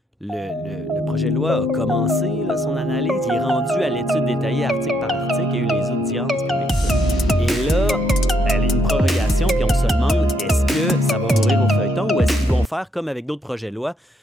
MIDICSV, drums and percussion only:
0, 0, Header, 1, 2, 480
1, 0, Start_track
1, 0, Key_signature, -4, "minor"
1, 0, Tempo, 400000
1, 353, Time_signature, 4, 2, 24, 8
1, 15184, End_track
2, 0, Start_track
2, 0, Title_t, "Drums"
2, 8034, Note_on_c, 9, 42, 89
2, 8034, Note_on_c, 9, 49, 102
2, 8154, Note_off_c, 9, 42, 0
2, 8154, Note_off_c, 9, 49, 0
2, 8277, Note_on_c, 9, 42, 80
2, 8397, Note_off_c, 9, 42, 0
2, 8514, Note_on_c, 9, 42, 44
2, 8634, Note_off_c, 9, 42, 0
2, 8634, Note_on_c, 9, 42, 80
2, 8754, Note_off_c, 9, 42, 0
2, 8757, Note_on_c, 9, 42, 81
2, 8877, Note_off_c, 9, 42, 0
2, 8993, Note_on_c, 9, 42, 84
2, 8994, Note_on_c, 9, 38, 118
2, 9113, Note_off_c, 9, 42, 0
2, 9114, Note_off_c, 9, 38, 0
2, 9237, Note_on_c, 9, 42, 81
2, 9357, Note_off_c, 9, 42, 0
2, 9470, Note_on_c, 9, 42, 89
2, 9590, Note_off_c, 9, 42, 0
2, 9714, Note_on_c, 9, 42, 51
2, 9793, Note_off_c, 9, 42, 0
2, 9793, Note_on_c, 9, 42, 68
2, 9874, Note_off_c, 9, 42, 0
2, 9874, Note_on_c, 9, 42, 88
2, 9954, Note_off_c, 9, 42, 0
2, 9954, Note_on_c, 9, 42, 92
2, 10074, Note_off_c, 9, 42, 0
2, 10195, Note_on_c, 9, 42, 79
2, 10315, Note_off_c, 9, 42, 0
2, 10435, Note_on_c, 9, 42, 73
2, 10555, Note_off_c, 9, 42, 0
2, 10676, Note_on_c, 9, 42, 81
2, 10796, Note_off_c, 9, 42, 0
2, 10912, Note_on_c, 9, 42, 92
2, 10913, Note_on_c, 9, 38, 117
2, 11032, Note_off_c, 9, 42, 0
2, 11033, Note_off_c, 9, 38, 0
2, 11156, Note_on_c, 9, 42, 81
2, 11276, Note_off_c, 9, 42, 0
2, 11389, Note_on_c, 9, 42, 92
2, 11509, Note_off_c, 9, 42, 0
2, 11631, Note_on_c, 9, 42, 80
2, 11751, Note_off_c, 9, 42, 0
2, 11874, Note_on_c, 9, 42, 89
2, 11994, Note_off_c, 9, 42, 0
2, 12116, Note_on_c, 9, 42, 81
2, 12236, Note_off_c, 9, 42, 0
2, 12354, Note_on_c, 9, 42, 46
2, 12474, Note_off_c, 9, 42, 0
2, 12474, Note_on_c, 9, 42, 81
2, 12594, Note_off_c, 9, 42, 0
2, 12597, Note_on_c, 9, 42, 78
2, 12717, Note_off_c, 9, 42, 0
2, 12833, Note_on_c, 9, 42, 85
2, 12834, Note_on_c, 9, 38, 121
2, 12953, Note_off_c, 9, 42, 0
2, 12954, Note_off_c, 9, 38, 0
2, 13077, Note_on_c, 9, 42, 80
2, 13197, Note_off_c, 9, 42, 0
2, 13310, Note_on_c, 9, 42, 91
2, 13430, Note_off_c, 9, 42, 0
2, 13554, Note_on_c, 9, 42, 49
2, 13634, Note_off_c, 9, 42, 0
2, 13634, Note_on_c, 9, 42, 65
2, 13714, Note_off_c, 9, 42, 0
2, 13714, Note_on_c, 9, 42, 85
2, 13834, Note_off_c, 9, 42, 0
2, 14754, Note_on_c, 9, 38, 117
2, 14874, Note_off_c, 9, 38, 0
2, 15184, End_track
0, 0, End_of_file